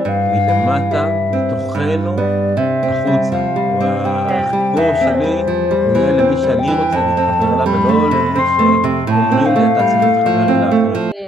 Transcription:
<<
  \new Staff \with { instrumentName = "Flute" } { \time 3/4 \key c \major \tempo 4 = 83 f''4 e''4 r8 d''8 | e''4 f''4 g''4 | e''8 c''2 g''8 | a''4 b''4 c'''8 r8 |
a''8 f''2 r8 | }
  \new Staff \with { instrumentName = "Nylon-string guitar" } { \clef bass \time 3/4 \key c \major g,8 e8 g8 c'8 g,8 <g b>8 | \tuplet 3/2 { c8 c'8 g8 f8 g8 c'8 g8 c'8 g8 } | \tuplet 3/2 { e,8 c'8 g8 f8 g8 e8 c'8 g8 e8 } | \tuplet 3/2 { f,8 c'8 a8 g8 a8 c8 c'8 a8 c8 } |
\tuplet 3/2 { a,8 c'8 a8 g8 a8 f8 c'8 a8 f8 } | }
>>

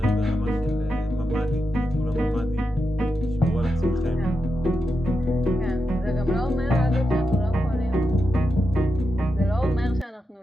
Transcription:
<<
  \new Staff \with { instrumentName = "Felt piano" } { \time 4/4 \key gis \minor \tempo 4 = 72 gis,16 b16 <dis' ais'>16 dis8 b16 <dis' ais'>16 dis16 b16 dis16 <dis' ais'>16 b8 dis16 <dis' ais'>16 b16 | e,16 b16 <e' fis'>16 b,8 b16 <e' fis'>16 b,16 b16 b,16 <e' fis'>16 b8 b,16 <e' fis'>16 b16 | b,,16 b16 <dis' fis'>16 fis,8 b16 <dis' fis'>16 fis,16 b16 fis,16 <dis' fis'>16 b8 fis,16 <dis' fis'>16 b16 | }
  \new Staff \with { instrumentName = "Cello" } { \clef bass \time 4/4 \key gis \minor b8 b8 b8 b8 b8 b8 b8 b8 | fis8 fis8 fis8 fis8 fis8 fis8 fis8 fis8 | dis8 dis8 dis8 dis8 dis8 dis8 dis8 dis8 | }
  \new Staff \with { instrumentName = "Sub bass" } { \clef bass \time 4/4 \key gis \minor gis,,1 | e,,1 | b,,1 | }
>>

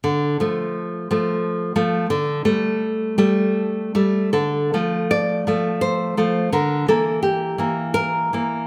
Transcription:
\new Staff \with { instrumentName = "Nylon-string guitar" } { \time 3/4 \key d \minor \tempo 4 = 84 << { r2. | r2. | a'4 d''4 c''4 | bes'8 a'8 g'4 bes'4 | } \\ { d8 <f a>4 <f a>4 <f a>8 | d8 <g a>4 <g a>4 <g a>8 | d8 <f a>4 <f a>4 <f a>8 | d8 <e bes>4 <e bes>4 <e bes>8 | } >> }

